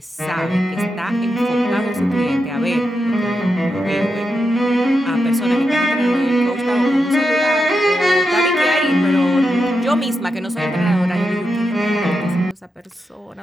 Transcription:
0.19 0.33 D#3 medium
0.36 0.49 E3 medium
0.48 0.77 F#3 medium
0.76 0.84 G#3 medium
1.07 1.35 A#3 medium
1.36 1.66 B3 medium
1.65 1.96 G#3 medium
1.96 2.11 F#2 medium
2.13 2.26 B3 medium
2.27 2.35 C#4 medium
2.55 2.69 A#3 medium
2.71 2.85 B3 medium
2.84 3.13 A#3 medium
3.12 3.42 G#3 medium
3.41 3.56 F#3 medium
3.57 3.71 E3 medium
3.71 3.85 G2 medium
3.85 3.99 G3 medium
4.01 4.29 G#3 medium
4.29 4.58 A#3 medium
4.56 4.85 B3 medium
4.84 5.13 C#4 medium
5.13 5.41 A#3 medium
5.41 5.56 B3 medium
5.56 5.71 C#4 medium
5.69 5.98 D#4 medium
5.97 6.12 B3 medium
6.13 6.28 C#4 medium
6.26 6.55 B3 medium
6.56 6.84 B3 medium
6.86 7.14 C#4 medium
7.14 7.71 D#4 medium
7.71 8.00 G#4 medium
8.00 8.28 F#4 medium
8.29 8.57 F4 medium
8.57 8.85 D#4 medium
8.86 9.39 F#3 medium
8.86 9.41 C#4 medium
9.42 9.71 B3 medium
9.71 10.00 A#3 medium
10.57 10.71 D#3 medium
10.72 10.86 F3 medium
10.86 11.15 F#3 medium
11.15 11.45 G#3 medium
11.44 11.74 A#3 medium
11.73 12.04 G#3 medium
12.05 12.21 D#3 medium
12.20 12.36 F3 medium
12.35 12.51 F#3 medium

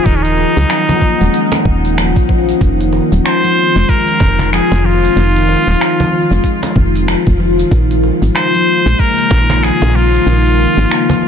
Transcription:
0.00 2.58 D#3 medium
0.05 0.46 D#1 loud
0.05 0.24 D#3 loud
0.05 2.58 A#3 medium
0.05 2.58 C#4 medium
0.05 0.18 D#4 medium
0.05 2.58 F#5 medium
0.05 kick loud
0.05 open hi-hat medium
0.05 cabasa soft
0.16 0.24 C#4 medium
0.22 1.97 D#4 loud
0.22 open hi-hat soft
0.22 cabasa soft
0.38 cajon slap soft
0.57 0.65 C#2 medium
0.57 0.87 F#3 medium
0.57 open hi-hat soft
0.57 cabasa medium
0.70 finger snap loud
0.70 open hi-hat medium
0.70 cabasa medium
0.89 1.01 F3 medium
0.89 cajon bass medium
0.89 open hi-hat soft
0.89 cabasa soft
1.01 kick medium
1.01 cajon slap soft
1.21 1.29 D#1 medium
1.21 1.64 G#3 medium
1.21 open hi-hat soft
1.21 cabasa medium
1.34 open hi-hat medium
1.34 cabasa soft
1.52 finger snap soft
1.52 cajon slap medium
1.52 open hi-hat soft
1.52 cabasa soft
1.65 2.18 D#1 loud
1.65 1.84 D#3 medium
1.65 kick loud
1.85 open hi-hat soft
1.85 cabasa medium
1.97 2.08 F3 medium
1.97 finger snap loud
1.97 open hi-hat medium
1.97 cabasa soft
2.16 2.54 A#1 loud
2.16 kick loud
2.16 open hi-hat soft
2.16 cabasa soft
2.29 2.47 F3 loud
2.29 kick medium
2.49 open hi-hat soft
2.49 cabasa medium
2.61 3.01 F1 medium
2.61 2.79 D#3 medium
2.61 7.68 D#3 medium
2.61 11.28 G#3 medium
2.61 7.68 C4 medium
2.61 10.23 F4 medium
2.61 kick loud
2.61 open hi-hat medium
2.61 cabasa medium
2.81 open hi-hat soft
2.81 cabasa soft
2.93 cajon slap soft
3.12 3.20 D#1 medium
3.12 3.42 F3 medium
3.12 cabasa medium
3.26 3.91 C5 loud
3.26 finger snap loud
3.26 open hi-hat medium
3.26 cabasa medium
3.44 3.56 F3 medium
3.44 open hi-hat soft
3.44 cabasa soft
3.76 3.84 F1 medium
3.76 4.19 G#3 medium
3.76 cabasa medium
3.89 4.52 A#4 loud
3.89 kick loud
3.89 open hi-hat medium
3.89 cabasa medium
4.08 open hi-hat soft
4.08 cabasa soft
4.20 4.61 F1 loud
4.20 4.39 D#3 medium
4.20 kick loud
4.20 cajon slap medium
4.39 finger snap soft
4.39 cajon bass medium
4.39 open hi-hat soft
4.39 cabasa medium
4.53 4.63 F3 medium
4.53 4.87 G#4 loud
4.53 finger snap loud
4.53 open hi-hat medium
4.53 cabasa medium
4.72 5.09 F1 loud
4.72 cajon slap medium
4.72 open hi-hat soft
4.72 cabasa soft
4.85 5.03 F3 loud
4.85 6.77 F4 loud
5.05 cabasa medium
5.16 5.56 F1 loud
5.16 5.35 D#3 loud
5.16 open hi-hat medium
5.16 cabasa medium
5.37 open hi-hat soft
5.37 cabasa soft
5.48 cajon slap soft
5.67 5.76 D#1 medium
5.67 5.97 F3 medium
5.67 cabasa medium
5.81 finger snap loud
5.81 open hi-hat medium
5.81 cabasa medium
6.00 6.12 F3 medium
6.00 cajon bass medium
6.00 open hi-hat soft
6.00 cabasa soft
6.31 6.39 F1 medium
6.31 6.75 G#3 medium
6.31 cabasa medium
6.44 kick medium
6.44 open hi-hat medium
6.44 cabasa medium
6.63 cajon slap medium
6.63 open hi-hat soft
6.63 cabasa soft
6.76 7.16 F1 loud
6.76 6.94 D#3 medium
6.76 kick loud
6.96 open hi-hat soft
6.96 cabasa medium
7.08 7.19 F3 medium
7.08 finger snap loud
7.08 open hi-hat medium
7.08 cabasa medium
7.27 7.64 F1 loud
7.27 kick loud
7.27 open hi-hat soft
7.27 cabasa soft
7.40 7.58 F3 loud
7.59 cabasa medium
7.71 8.12 A#1 loud
7.71 11.28 C#3 medium
7.71 7.90 D#3 loud
7.71 11.28 A#3 medium
7.71 kick loud
7.71 open hi-hat medium
7.71 cabasa medium
7.91 open hi-hat soft
7.91 cabasa soft
8.03 cajon slap soft
8.22 8.31 G#1 medium
8.22 8.53 F3 medium
8.22 cabasa medium
8.36 9.01 C5 loud
8.36 finger snap loud
8.36 open hi-hat medium
8.36 cabasa medium
8.55 8.67 F3 medium
8.55 open hi-hat soft
8.55 cabasa soft
8.86 8.94 A#1 medium
8.86 9.30 G#3 medium
8.86 cabasa medium
8.99 9.65 A#4 loud
8.99 kick loud
8.99 open hi-hat medium
8.99 cabasa medium
9.19 open hi-hat soft
9.19 cabasa soft
9.31 9.71 A#1 loud
9.31 9.49 D#3 medium
9.31 kick loud
9.31 cajon slap medium
9.50 finger snap soft
9.50 cajon bass medium
9.50 open hi-hat soft
9.50 cabasa medium
9.63 9.74 F3 medium
9.63 9.97 G#4 loud
9.63 finger snap loud
9.63 open hi-hat medium
9.63 cabasa medium
9.82 10.20 A#1 loud
9.82 cajon slap medium
9.82 open hi-hat soft
9.82 cabasa soft
9.95 10.13 F3 loud
9.95 11.28 F4 loud
10.14 cabasa medium
10.26 10.67 A#1 medium
10.26 10.45 D#3 loud
10.26 11.28 D#4 medium
10.26 open hi-hat medium
10.26 cabasa medium
10.46 open hi-hat soft
10.46 cabasa soft
10.59 cajon slap soft
10.77 10.86 G#1 medium
10.77 11.08 F3 medium
10.77 cabasa medium
10.91 finger snap loud
10.91 open hi-hat medium
10.91 cabasa medium
11.09 11.22 F3 medium
11.09 cajon bass medium
11.09 open hi-hat soft
11.09 cabasa soft
11.23 cajon slap soft

